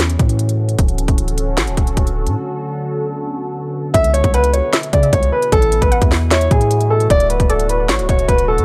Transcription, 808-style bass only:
Already playing: E2
0.19 A2
0.79 D1
1.08 D1
1.58 A1
1.67 D1
1.77 D1
1.97 D1
2.27 A2
3.94 C#2
4.24 C#2
4.93 C#3
5.13 C#2
5.52 A1
5.82 A1
6.02 E2
6.51 A2
7.10 D1
7.40 D1
7.89 A1
7.99 D1
8.09 D1
8.29 D1
8.58 A2

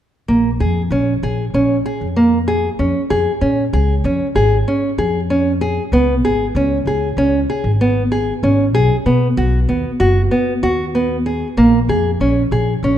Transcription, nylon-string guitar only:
0.28 A#3
0.60 G#4
0.92 C#4
1.23 G#4
1.54 C#4
1.86 G#4
2.16 A#3
2.48 G#4
2.79 C#4
3.10 G#4
3.41 C#4
3.73 G#4
4.05 C#4
4.36 G#4
4.68 C#4
4.98 G#4
5.30 C#4
5.61 G#4
5.93 B3
6.25 G#4
6.56 C#4
6.87 G#4
7.18 C#4
7.50 G#4
7.81 B3
8.12 G#4
8.43 C#4
8.75 G#4
9.06 B3
9.37 F#4
9.69 B3
10.00 F#4
10.31 B3
10.63 F#4
10.95 B3
11.26 G#4
11.57 A#3
11.89 G#4
12.21 C#4
12.52 G#4
12.84 C#4

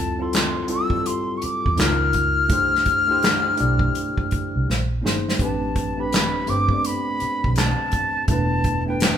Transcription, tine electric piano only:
Already playing: G3 C4 E4 F4 A4
0.18 G3 C4 E4 F4
0.22 A4
0.66 G3 C4 E4 F4 A4
0.90 G3 C4 E4 F4
0.94 G4
1.00 A4
1.76 G#3 C#4 D#4 F4
1.80 A#4
2.48 A3 D4 E4 G4
2.53 C5
3.07 A3 D4 E4 G4
3.12 C5
3.57 A3 D4 E4 G4
3.61 D5
5.02 A#3 C#4 D#4 G#4
5.06 C5
5.38 A3 C4 D4 G4
5.42 B4
5.97 A3 C4 D4 G4 B4
6.47 A3 C4 D4 G4 C5
6.70 A3 B3 D4 G4 D5
6.77 C4
8.28 A3 B3 D4 E4
8.32 B4
8.86 A3 B3 D4 E4
8.90 B4

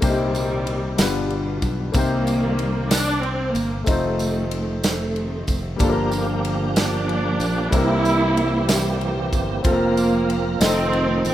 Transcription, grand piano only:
0.01 C3 A#3 C4 D4 G4 C5
0.09 D#4
0.97 G2 G3 B3 D4 F4 B4
1.92 C3 D#3 A#3 C4
1.97 G4 C5
3.84 A3 C4 D#4
3.89 F4 C5
5.76 G2 G3 A#3 D4
5.81 F4 A4
5.90 A#4
7.70 C3 G3 A#3 C4
7.74 D4 A#4
7.81 E4
9.63 C4 F4 A4
9.72 A#4
10.59 C4 D#4 F4 A4 D#5

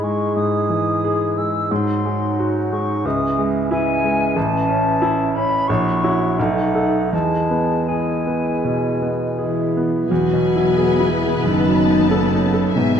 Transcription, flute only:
0.03 C#6
0.36 D#6
1.37 E6
1.72 C6
2.71 C#6
3.06 D#6
3.71 G#5
4.37 A5
5.35 B5
5.68 C#6
6.39 F#5
7.13 A5
7.87 G#5

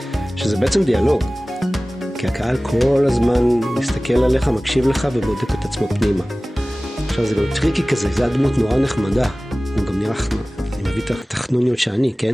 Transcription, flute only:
0.14 G#5
0.54 F#5
0.94 G#5
1.21 G#5
1.48 F#5
2.28 F5
2.69 D#5
3.09 G#5
3.35 G#5
3.62 C#6
4.16 B5
4.42 G#5
4.84 A#5
5.23 B5
5.49 G#5
5.76 F#5

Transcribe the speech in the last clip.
שזה בעצם דיאלוג. כי הקהל כל הזמן מסתכל עליך, מקשיב לך ובודק את עצמו פנימה. עכשיו זה גם טריקי כזה, זה הדמות נורא נחמדה. הוא גם נראה, אני מביא את החנוניות שאני, כן?